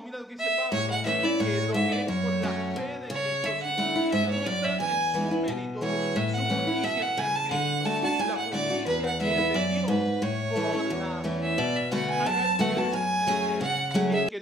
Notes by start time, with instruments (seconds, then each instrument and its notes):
0.39 fiddle E5
0.72 steel-string acoustic guitar A2, fiddle C#5
0.90 fiddle F#5
1.05 steel-string acoustic guitar E3 A3 C#4 E4, fiddle E5
1.23 steel-string acoustic guitar C#4 E4, fiddle D5
1.40 steel-string acoustic guitar A2, fiddle C#5
1.74 steel-string acoustic guitar G#2, fiddle E5
1.92 fiddle D5
2.08 steel-string acoustic guitar F#2, fiddle C#5
2.42 steel-string acoustic guitar F#3 A3 C#4 F#4
2.76 steel-string acoustic guitar B2
3.10 steel-string acoustic guitar C#3, fiddle C#5
3.44 steel-string acoustic guitar D3, fiddle E5
3.63 fiddle F#5
3.78 steel-string acoustic guitar D3 A3 D4 E4
3.96 steel-string acoustic guitar D4 E4
4.12 steel-string acoustic guitar G#2, fiddle E5
4.30 fiddle C#5
4.46 steel-string acoustic guitar F#2, fiddle D5
4.64 fiddle E5
4.80 steel-string acoustic guitar E2, fiddle G#5
5.14 steel-string acoustic guitar E3 G#3 B3 E4
5.31 steel-string acoustic guitar B3 E4
5.48 steel-string acoustic guitar B2
5.81 steel-string acoustic guitar E3 G#3 B3 E4, fiddle C#5
6.16 steel-string acoustic guitar A2, fiddle E5
6.33 fiddle F#5
6.49 steel-string acoustic guitar E3 A3 C#4 E4
6.67 steel-string acoustic guitar C#4 E4
6.84 steel-string acoustic guitar B2, fiddle E5
7.02 fiddle F#5
7.17 steel-string acoustic guitar C#3, fiddle G#5
7.36 fiddle A5
7.51 steel-string acoustic guitar D3, fiddle F#5
7.85 steel-string acoustic guitar D3 A3 D4 F#4, fiddle A5
8.03 steel-string acoustic guitar D4 F#4, fiddle A5
8.19 steel-string acoustic guitar A2, fiddle G#5
8.37 fiddle F#5
8.53 steel-string acoustic guitar D3 A3 D4 F#4, fiddle D5
8.70 steel-string acoustic guitar D4 F#4
8.86 steel-string acoustic guitar E2, fiddle B4
9.05 fiddle F#5
9.20 steel-string acoustic guitar D3 G#3 B3 E4, fiddle E5
9.38 steel-string acoustic guitar B3 E4
9.54 steel-string acoustic guitar F#2, fiddle D5
9.88 steel-string acoustic guitar G#2, fiddle B4
10.22 steel-string acoustic guitar A2, fiddle C#5
10.56 steel-string acoustic guitar E3 A3 C#4 E4
10.73 steel-string acoustic guitar C#4 E4
10.90 steel-string acoustic guitar E2
11.24 steel-string acoustic guitar E3 A3 C#4 E4
11.42 fiddle E5
11.58 steel-string acoustic guitar B2, fiddle D5
11.76 fiddle E5
11.92 steel-string acoustic guitar D3 A3 B3 F#4, fiddle F#5
12.10 fiddle G#5
12.26 steel-string acoustic guitar F#2, fiddle A5
12.59 steel-string acoustic guitar D3 A3 B3 F#4, fiddle F#5
12.77 steel-string acoustic guitar B3 F#4, fiddle A5
12.93 steel-string acoustic guitar F#2, fiddle G#5
13.27 steel-string acoustic guitar F#3 A3 C#4 G#4
13.61 steel-string acoustic guitar C#3, fiddle F#5
13.94 steel-string acoustic guitar F#3 A3 C#4 G#4
14.12 steel-string acoustic guitar C#4 G#4, fiddle E5